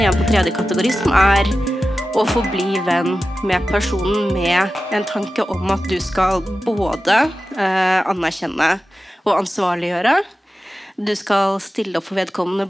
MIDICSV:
0, 0, Header, 1, 7, 480
1, 0, Start_track
1, 0, Key_signature, -3, "minor"
1, 0, Tempo, 618557
1, 814, Time_signature, 4, 2, 24, 8
1, 9560, End_track
2, 0, Start_track
2, 0, Title_t, "Synth texture"
2, 0, Program_c, 0, 99
2, 815, Note_on_c, 0, 86, 85
2, 8504, Note_off_c, 0, 86, 0
2, 9560, End_track
3, 0, Start_track
3, 0, Title_t, "Soft synth lead"
3, 0, Program_c, 1, 80
3, 0, Note_on_c, 1, 77, 98
3, 544, Note_off_c, 1, 77, 0
3, 814, Note_on_c, 1, 69, 88
3, 1037, Note_off_c, 1, 69, 0
3, 1054, Note_on_c, 1, 71, 86
3, 1293, Note_on_c, 1, 72, 96
3, 1305, Note_off_c, 1, 71, 0
3, 1534, Note_on_c, 1, 75, 96
3, 1546, Note_off_c, 1, 72, 0
3, 1770, Note_off_c, 1, 75, 0
3, 1775, Note_on_c, 1, 79, 105
3, 2463, Note_off_c, 1, 79, 0
3, 2735, Note_on_c, 1, 69, 87
3, 2975, Note_on_c, 1, 71, 87
3, 2987, Note_off_c, 1, 69, 0
3, 3216, Note_on_c, 1, 72, 98
3, 3228, Note_off_c, 1, 71, 0
3, 3456, Note_on_c, 1, 74, 98
3, 3468, Note_off_c, 1, 72, 0
3, 3697, Note_on_c, 1, 75, 107
3, 3709, Note_off_c, 1, 74, 0
3, 4416, Note_off_c, 1, 75, 0
3, 9560, End_track
4, 0, Start_track
4, 0, Title_t, "Analog synth pad"
4, 0, Program_c, 2, 89
4, 0, Note_on_c, 2, 53, 81
4, 0, Note_on_c, 2, 57, 84
4, 0, Note_on_c, 2, 62, 92
4, 0, Note_on_c, 2, 69, 75
4, 0, Note_on_c, 2, 74, 91
4, 814, Note_off_c, 2, 53, 0
4, 814, Note_off_c, 2, 69, 0
4, 815, Note_off_c, 2, 57, 0
4, 815, Note_off_c, 2, 62, 0
4, 815, Note_off_c, 2, 74, 0
4, 9560, End_track
5, 0, Start_track
5, 0, Title_t, "Synth arpeggio sound"
5, 0, Program_c, 3, 84
5, 94, Note_on_c, 3, 57, 77
5, 159, Note_off_c, 3, 57, 0
5, 214, Note_on_c, 3, 57, 99
5, 253, Note_off_c, 3, 57, 0
5, 454, Note_on_c, 3, 57, 79
5, 520, Note_off_c, 3, 57, 0
5, 574, Note_on_c, 3, 57, 78
5, 672, Note_off_c, 3, 57, 0
5, 815, Note_on_c, 3, 60, 80
5, 854, Note_off_c, 3, 60, 0
5, 1054, Note_on_c, 3, 84, 98
5, 1093, Note_off_c, 3, 84, 0
5, 1174, Note_on_c, 3, 60, 96
5, 1239, Note_off_c, 3, 60, 0
5, 1294, Note_on_c, 3, 60, 84
5, 1359, Note_off_c, 3, 60, 0
5, 1534, Note_on_c, 3, 84, 99
5, 1599, Note_off_c, 3, 84, 0
5, 1773, Note_on_c, 3, 75, 96
5, 1813, Note_off_c, 3, 75, 0
5, 1894, Note_on_c, 3, 60, 74
5, 1933, Note_off_c, 3, 60, 0
5, 2134, Note_on_c, 3, 84, 94
5, 2173, Note_off_c, 3, 84, 0
5, 2254, Note_on_c, 3, 60, 100
5, 2320, Note_off_c, 3, 60, 0
5, 2374, Note_on_c, 3, 60, 77
5, 2440, Note_off_c, 3, 60, 0
5, 2615, Note_on_c, 3, 84, 98
5, 2680, Note_off_c, 3, 84, 0
5, 2855, Note_on_c, 3, 75, 96
5, 2894, Note_off_c, 3, 75, 0
5, 2974, Note_on_c, 3, 60, 75
5, 3013, Note_off_c, 3, 60, 0
5, 3215, Note_on_c, 3, 84, 101
5, 3254, Note_off_c, 3, 84, 0
5, 3335, Note_on_c, 3, 60, 98
5, 3400, Note_off_c, 3, 60, 0
5, 3455, Note_on_c, 3, 60, 75
5, 3520, Note_off_c, 3, 60, 0
5, 3695, Note_on_c, 3, 84, 95
5, 3760, Note_off_c, 3, 84, 0
5, 3935, Note_on_c, 3, 75, 96
5, 3974, Note_off_c, 3, 75, 0
5, 4054, Note_on_c, 3, 60, 70
5, 4093, Note_off_c, 3, 60, 0
5, 4295, Note_on_c, 3, 84, 102
5, 4334, Note_off_c, 3, 84, 0
5, 4415, Note_on_c, 3, 60, 96
5, 4480, Note_off_c, 3, 60, 0
5, 4535, Note_on_c, 3, 60, 74
5, 4600, Note_off_c, 3, 60, 0
5, 4774, Note_on_c, 3, 76, 97
5, 4840, Note_off_c, 3, 76, 0
5, 5015, Note_on_c, 3, 71, 98
5, 5054, Note_off_c, 3, 71, 0
5, 5135, Note_on_c, 3, 59, 82
5, 5174, Note_off_c, 3, 59, 0
5, 5375, Note_on_c, 3, 76, 96
5, 5414, Note_off_c, 3, 76, 0
5, 5495, Note_on_c, 3, 59, 98
5, 5560, Note_off_c, 3, 59, 0
5, 5615, Note_on_c, 3, 59, 80
5, 5680, Note_off_c, 3, 59, 0
5, 5855, Note_on_c, 3, 76, 96
5, 5920, Note_off_c, 3, 76, 0
5, 6095, Note_on_c, 3, 71, 98
5, 6134, Note_off_c, 3, 71, 0
5, 6215, Note_on_c, 3, 59, 75
5, 6254, Note_off_c, 3, 59, 0
5, 6455, Note_on_c, 3, 76, 94
5, 6494, Note_off_c, 3, 76, 0
5, 6574, Note_on_c, 3, 59, 98
5, 6640, Note_off_c, 3, 59, 0
5, 6695, Note_on_c, 3, 59, 71
5, 6760, Note_off_c, 3, 59, 0
5, 6935, Note_on_c, 3, 76, 96
5, 7000, Note_off_c, 3, 76, 0
5, 7174, Note_on_c, 3, 71, 95
5, 7213, Note_off_c, 3, 71, 0
5, 7294, Note_on_c, 3, 59, 72
5, 7333, Note_off_c, 3, 59, 0
5, 7534, Note_on_c, 3, 76, 93
5, 7573, Note_off_c, 3, 76, 0
5, 7654, Note_on_c, 3, 59, 94
5, 7720, Note_off_c, 3, 59, 0
5, 7774, Note_on_c, 3, 76, 69
5, 7839, Note_off_c, 3, 76, 0
5, 7894, Note_on_c, 3, 71, 69
5, 7960, Note_off_c, 3, 71, 0
5, 8015, Note_on_c, 3, 62, 97
5, 8054, Note_off_c, 3, 62, 0
5, 8134, Note_on_c, 3, 67, 74
5, 8173, Note_off_c, 3, 67, 0
5, 8254, Note_on_c, 3, 62, 73
5, 8319, Note_off_c, 3, 62, 0
5, 8374, Note_on_c, 3, 67, 72
5, 8440, Note_off_c, 3, 67, 0
5, 9560, End_track
6, 0, Start_track
6, 0, Title_t, "Analog synth bass"
6, 0, Program_c, 4, 38
6, 95, Note_on_c, 4, 38, 93
6, 192, Note_off_c, 4, 38, 0
6, 214, Note_on_c, 4, 38, 96
6, 334, Note_off_c, 4, 38, 0
6, 815, Note_on_c, 4, 36, 97
6, 1175, Note_on_c, 4, 31, 84
6, 1186, Note_off_c, 4, 36, 0
6, 1272, Note_off_c, 4, 31, 0
6, 2735, Note_on_c, 4, 36, 96
6, 3095, Note_on_c, 4, 31, 83
6, 3107, Note_off_c, 4, 36, 0
6, 3192, Note_off_c, 4, 31, 0
6, 4295, Note_on_c, 4, 41, 95
6, 4392, Note_off_c, 4, 41, 0
6, 4415, Note_on_c, 4, 39, 94
6, 4610, Note_off_c, 4, 39, 0
6, 4656, Note_on_c, 4, 28, 94
6, 5015, Note_on_c, 4, 35, 86
6, 5027, Note_off_c, 4, 28, 0
6, 5112, Note_off_c, 4, 35, 0
6, 6575, Note_on_c, 4, 28, 94
6, 6934, Note_on_c, 4, 35, 84
6, 6946, Note_off_c, 4, 28, 0
6, 7032, Note_off_c, 4, 35, 0
6, 7535, Note_on_c, 4, 35, 93
6, 8459, Note_off_c, 4, 35, 0
6, 9560, End_track
7, 0, Start_track
7, 0, Title_t, "Drums"
7, 15, Note_on_c, 9, 36, 49
7, 55, Note_off_c, 9, 36, 0
7, 55, Note_on_c, 9, 36, 63
7, 95, Note_on_c, 9, 37, 63
7, 95, Note_on_c, 9, 42, 96
7, 133, Note_off_c, 9, 36, 0
7, 172, Note_off_c, 9, 37, 0
7, 172, Note_off_c, 9, 42, 0
7, 215, Note_on_c, 9, 42, 51
7, 245, Note_off_c, 9, 42, 0
7, 245, Note_on_c, 9, 42, 42
7, 275, Note_off_c, 9, 42, 0
7, 275, Note_on_c, 9, 42, 35
7, 305, Note_off_c, 9, 42, 0
7, 305, Note_on_c, 9, 42, 28
7, 335, Note_off_c, 9, 42, 0
7, 335, Note_on_c, 9, 37, 76
7, 335, Note_on_c, 9, 42, 53
7, 395, Note_off_c, 9, 42, 0
7, 395, Note_on_c, 9, 42, 15
7, 412, Note_off_c, 9, 37, 0
7, 424, Note_off_c, 9, 42, 0
7, 424, Note_on_c, 9, 42, 12
7, 454, Note_off_c, 9, 42, 0
7, 454, Note_on_c, 9, 37, 74
7, 454, Note_on_c, 9, 42, 28
7, 532, Note_off_c, 9, 37, 0
7, 532, Note_off_c, 9, 42, 0
7, 574, Note_on_c, 9, 42, 42
7, 614, Note_off_c, 9, 42, 0
7, 614, Note_on_c, 9, 42, 56
7, 655, Note_off_c, 9, 42, 0
7, 655, Note_on_c, 9, 42, 78
7, 694, Note_off_c, 9, 42, 0
7, 694, Note_on_c, 9, 37, 38
7, 694, Note_on_c, 9, 42, 53
7, 694, Note_on_c, 9, 75, 65
7, 711, Note_off_c, 9, 37, 0
7, 711, Note_on_c, 9, 37, 46
7, 729, Note_off_c, 9, 37, 0
7, 729, Note_on_c, 9, 37, 51
7, 746, Note_off_c, 9, 37, 0
7, 746, Note_on_c, 9, 37, 58
7, 763, Note_off_c, 9, 37, 0
7, 763, Note_on_c, 9, 37, 63
7, 772, Note_off_c, 9, 42, 0
7, 772, Note_off_c, 9, 75, 0
7, 780, Note_off_c, 9, 37, 0
7, 780, Note_on_c, 9, 37, 70
7, 797, Note_off_c, 9, 37, 0
7, 797, Note_on_c, 9, 37, 78
7, 814, Note_on_c, 9, 42, 56
7, 815, Note_on_c, 9, 36, 107
7, 875, Note_off_c, 9, 37, 0
7, 892, Note_off_c, 9, 42, 0
7, 893, Note_off_c, 9, 36, 0
7, 935, Note_on_c, 9, 75, 76
7, 1013, Note_off_c, 9, 75, 0
7, 1055, Note_on_c, 9, 42, 87
7, 1132, Note_off_c, 9, 42, 0
7, 1176, Note_on_c, 9, 42, 50
7, 1253, Note_off_c, 9, 42, 0
7, 1295, Note_on_c, 9, 42, 52
7, 1373, Note_off_c, 9, 42, 0
7, 1415, Note_on_c, 9, 36, 98
7, 1415, Note_on_c, 9, 42, 25
7, 1493, Note_off_c, 9, 36, 0
7, 1493, Note_off_c, 9, 42, 0
7, 1535, Note_on_c, 9, 42, 96
7, 1535, Note_on_c, 9, 75, 58
7, 1613, Note_off_c, 9, 42, 0
7, 1613, Note_off_c, 9, 75, 0
7, 1656, Note_on_c, 9, 42, 52
7, 1733, Note_off_c, 9, 42, 0
7, 1775, Note_on_c, 9, 36, 113
7, 1775, Note_on_c, 9, 39, 115
7, 1775, Note_on_c, 9, 42, 52
7, 1853, Note_off_c, 9, 36, 0
7, 1853, Note_off_c, 9, 39, 0
7, 1853, Note_off_c, 9, 42, 0
7, 1895, Note_on_c, 9, 42, 27
7, 1895, Note_on_c, 9, 75, 78
7, 1973, Note_off_c, 9, 42, 0
7, 1973, Note_off_c, 9, 75, 0
7, 2015, Note_on_c, 9, 42, 95
7, 2093, Note_off_c, 9, 42, 0
7, 2135, Note_on_c, 9, 42, 54
7, 2135, Note_on_c, 9, 75, 52
7, 2213, Note_off_c, 9, 42, 0
7, 2213, Note_off_c, 9, 75, 0
7, 2255, Note_on_c, 9, 42, 53
7, 2333, Note_off_c, 9, 42, 0
7, 2375, Note_on_c, 9, 42, 26
7, 2453, Note_off_c, 9, 42, 0
7, 2495, Note_on_c, 9, 36, 105
7, 2495, Note_on_c, 9, 42, 93
7, 2573, Note_off_c, 9, 36, 0
7, 2573, Note_off_c, 9, 42, 0
7, 2616, Note_on_c, 9, 42, 53
7, 2693, Note_off_c, 9, 42, 0
7, 2735, Note_on_c, 9, 36, 112
7, 2735, Note_on_c, 9, 42, 53
7, 2813, Note_off_c, 9, 36, 0
7, 2813, Note_off_c, 9, 42, 0
7, 2855, Note_on_c, 9, 42, 25
7, 2855, Note_on_c, 9, 75, 76
7, 2933, Note_off_c, 9, 42, 0
7, 2933, Note_off_c, 9, 75, 0
7, 2975, Note_on_c, 9, 42, 90
7, 3053, Note_off_c, 9, 42, 0
7, 3096, Note_on_c, 9, 42, 49
7, 3173, Note_off_c, 9, 42, 0
7, 3215, Note_on_c, 9, 42, 52
7, 3293, Note_off_c, 9, 42, 0
7, 3335, Note_on_c, 9, 36, 102
7, 3335, Note_on_c, 9, 42, 26
7, 3413, Note_off_c, 9, 36, 0
7, 3413, Note_off_c, 9, 42, 0
7, 3456, Note_on_c, 9, 42, 88
7, 3456, Note_on_c, 9, 75, 58
7, 3533, Note_off_c, 9, 42, 0
7, 3533, Note_off_c, 9, 75, 0
7, 3576, Note_on_c, 9, 42, 53
7, 3653, Note_off_c, 9, 42, 0
7, 3696, Note_on_c, 9, 39, 118
7, 3696, Note_on_c, 9, 42, 53
7, 3774, Note_off_c, 9, 39, 0
7, 3774, Note_off_c, 9, 42, 0
7, 3816, Note_on_c, 9, 42, 26
7, 3816, Note_on_c, 9, 75, 74
7, 3893, Note_off_c, 9, 42, 0
7, 3893, Note_off_c, 9, 75, 0
7, 3935, Note_on_c, 9, 42, 94
7, 4013, Note_off_c, 9, 42, 0
7, 4056, Note_on_c, 9, 42, 52
7, 4133, Note_off_c, 9, 42, 0
7, 4296, Note_on_c, 9, 42, 26
7, 4374, Note_off_c, 9, 42, 0
7, 4415, Note_on_c, 9, 42, 89
7, 4493, Note_off_c, 9, 42, 0
7, 4536, Note_on_c, 9, 42, 49
7, 4536, Note_on_c, 9, 75, 58
7, 4566, Note_off_c, 9, 42, 0
7, 4566, Note_on_c, 9, 42, 39
7, 4596, Note_off_c, 9, 42, 0
7, 4596, Note_on_c, 9, 42, 32
7, 4613, Note_off_c, 9, 75, 0
7, 4626, Note_off_c, 9, 42, 0
7, 4626, Note_on_c, 9, 42, 26
7, 4656, Note_off_c, 9, 42, 0
7, 4656, Note_on_c, 9, 36, 112
7, 4656, Note_on_c, 9, 42, 53
7, 4733, Note_off_c, 9, 36, 0
7, 4734, Note_off_c, 9, 42, 0
7, 4777, Note_on_c, 9, 42, 25
7, 4777, Note_on_c, 9, 75, 72
7, 4854, Note_off_c, 9, 42, 0
7, 4854, Note_off_c, 9, 75, 0
7, 4896, Note_on_c, 9, 42, 82
7, 4974, Note_off_c, 9, 42, 0
7, 5016, Note_on_c, 9, 42, 48
7, 5093, Note_off_c, 9, 42, 0
7, 5136, Note_on_c, 9, 42, 50
7, 5213, Note_off_c, 9, 42, 0
7, 5256, Note_on_c, 9, 36, 101
7, 5256, Note_on_c, 9, 42, 24
7, 5333, Note_off_c, 9, 36, 0
7, 5334, Note_off_c, 9, 42, 0
7, 5376, Note_on_c, 9, 42, 86
7, 5376, Note_on_c, 9, 75, 56
7, 5453, Note_off_c, 9, 42, 0
7, 5453, Note_off_c, 9, 75, 0
7, 5495, Note_on_c, 9, 42, 50
7, 5573, Note_off_c, 9, 42, 0
7, 5615, Note_on_c, 9, 39, 113
7, 5615, Note_on_c, 9, 42, 48
7, 5616, Note_on_c, 9, 36, 115
7, 5693, Note_off_c, 9, 36, 0
7, 5693, Note_off_c, 9, 39, 0
7, 5693, Note_off_c, 9, 42, 0
7, 5735, Note_on_c, 9, 75, 67
7, 5765, Note_off_c, 9, 75, 0
7, 5765, Note_on_c, 9, 75, 55
7, 5794, Note_off_c, 9, 75, 0
7, 5794, Note_on_c, 9, 75, 45
7, 5825, Note_off_c, 9, 75, 0
7, 5825, Note_on_c, 9, 75, 37
7, 5855, Note_off_c, 9, 75, 0
7, 5855, Note_on_c, 9, 42, 90
7, 5855, Note_on_c, 9, 75, 32
7, 5885, Note_off_c, 9, 75, 0
7, 5885, Note_on_c, 9, 75, 26
7, 5916, Note_off_c, 9, 75, 0
7, 5916, Note_on_c, 9, 75, 21
7, 5932, Note_off_c, 9, 42, 0
7, 5945, Note_off_c, 9, 75, 0
7, 5945, Note_on_c, 9, 75, 18
7, 5975, Note_off_c, 9, 75, 0
7, 5975, Note_on_c, 9, 42, 50
7, 5975, Note_on_c, 9, 75, 49
7, 6053, Note_off_c, 9, 42, 0
7, 6053, Note_off_c, 9, 75, 0
7, 6095, Note_on_c, 9, 42, 48
7, 6173, Note_off_c, 9, 42, 0
7, 6215, Note_on_c, 9, 42, 25
7, 6293, Note_off_c, 9, 42, 0
7, 6335, Note_on_c, 9, 36, 105
7, 6335, Note_on_c, 9, 42, 87
7, 6412, Note_off_c, 9, 36, 0
7, 6412, Note_off_c, 9, 42, 0
7, 6455, Note_on_c, 9, 42, 47
7, 6532, Note_off_c, 9, 42, 0
7, 6575, Note_on_c, 9, 36, 101
7, 6575, Note_on_c, 9, 42, 49
7, 6652, Note_off_c, 9, 36, 0
7, 6653, Note_off_c, 9, 42, 0
7, 6695, Note_on_c, 9, 42, 23
7, 6695, Note_on_c, 9, 75, 66
7, 6773, Note_off_c, 9, 42, 0
7, 6773, Note_off_c, 9, 75, 0
7, 6815, Note_on_c, 9, 42, 79
7, 6892, Note_off_c, 9, 42, 0
7, 6935, Note_on_c, 9, 42, 45
7, 7013, Note_off_c, 9, 42, 0
7, 7055, Note_on_c, 9, 42, 46
7, 7132, Note_off_c, 9, 42, 0
7, 7174, Note_on_c, 9, 42, 22
7, 7175, Note_on_c, 9, 36, 92
7, 7215, Note_off_c, 9, 42, 0
7, 7215, Note_on_c, 9, 42, 18
7, 7252, Note_off_c, 9, 36, 0
7, 7255, Note_off_c, 9, 42, 0
7, 7255, Note_on_c, 9, 42, 14
7, 7295, Note_off_c, 9, 42, 0
7, 7295, Note_on_c, 9, 42, 83
7, 7373, Note_off_c, 9, 42, 0
7, 7375, Note_on_c, 9, 42, 8
7, 7415, Note_off_c, 9, 42, 0
7, 7415, Note_on_c, 9, 42, 46
7, 7492, Note_off_c, 9, 42, 0
7, 7535, Note_on_c, 9, 39, 109
7, 7535, Note_on_c, 9, 42, 47
7, 7612, Note_off_c, 9, 39, 0
7, 7612, Note_off_c, 9, 42, 0
7, 7655, Note_on_c, 9, 36, 77
7, 7655, Note_on_c, 9, 42, 23
7, 7655, Note_on_c, 9, 75, 64
7, 7732, Note_off_c, 9, 36, 0
7, 7733, Note_off_c, 9, 42, 0
7, 7733, Note_off_c, 9, 75, 0
7, 7774, Note_on_c, 9, 42, 84
7, 7852, Note_off_c, 9, 42, 0
7, 7895, Note_on_c, 9, 42, 49
7, 7972, Note_off_c, 9, 42, 0
7, 8015, Note_on_c, 9, 42, 46
7, 8092, Note_off_c, 9, 42, 0
7, 8135, Note_on_c, 9, 42, 23
7, 8213, Note_off_c, 9, 42, 0
7, 8254, Note_on_c, 9, 42, 78
7, 8295, Note_off_c, 9, 42, 0
7, 8295, Note_on_c, 9, 42, 66
7, 8335, Note_off_c, 9, 42, 0
7, 8335, Note_on_c, 9, 42, 52
7, 8375, Note_off_c, 9, 42, 0
7, 8375, Note_on_c, 9, 42, 46
7, 8375, Note_on_c, 9, 75, 52
7, 8414, Note_off_c, 9, 42, 0
7, 8414, Note_on_c, 9, 42, 35
7, 8452, Note_off_c, 9, 75, 0
7, 8454, Note_off_c, 9, 42, 0
7, 8454, Note_on_c, 9, 42, 28
7, 8532, Note_off_c, 9, 42, 0
7, 9560, End_track
0, 0, End_of_file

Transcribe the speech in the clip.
igjen på tredje kategori, som er å forbli venn med personen med en tanke om at du skal både eh, anerkjenne og ansvarliggjøre du skal stille opp for vedkommende